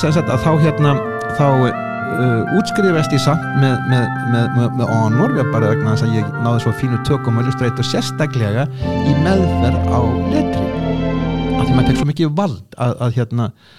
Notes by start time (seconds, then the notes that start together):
Already playing: G2 A#3 A#4
0.09 A2 A3 C5 F6
0.32 C4 D6
0.56 A4 C6
0.80 C4 D5
0.93 E5
1.04 A#2 A#3 D5 F6
1.29 G3
1.40 E5
1.52 D5
1.74 G3 E5
2.00 A#2 F5
2.23 F3 F5
2.47 D5 G5
2.70 G3 F5
2.94 C3 C4 E5 E6
3.20 G3
3.32 F5
3.41 C5 G5
3.67 G3
3.90 C4 A5
4.15 G3 G5
4.39 C5
4.63 G3
4.86 D3 D4 F5 F6
5.11 C4 D5
5.35 A4 C5
5.59 C4 A4
5.84 A#2 A#3 A#4
6.08 D4
6.21 C5
6.33 G4 A#4
6.57 D4 A4
6.82 C3 C4 G4 E6
7.07 C4
7.32 G4
7.57 C4
7.82 G3
8.07 C4
8.32 G4
8.57 C4
8.80 F1 F2 F3 A3 C4 A4 D5 A5
8.98 F4
9.05 C4 C5
9.14 C5
9.28 A3 C4 A4 C5 F5
9.46 A5
9.55 C4 C5
9.62 F5
9.78 A3 C4 A4 C5
9.94 F4
10.03 C4 C5
10.10 C5
10.26 A3 A4 D5 F5
10.42 A5
10.52 C4 C5
10.58 F5
10.74 E1 E2 E3 A#3 C4 A#4 E5
10.91 C4
10.99 C4 C5
11.07 A#4
11.22 A#3 C4 A#4 C5 G5
11.38 G5
11.47 C4 C5
11.54 C5
11.70 E3 A#3 G4 A#4
11.86 C4
11.94 C4 C5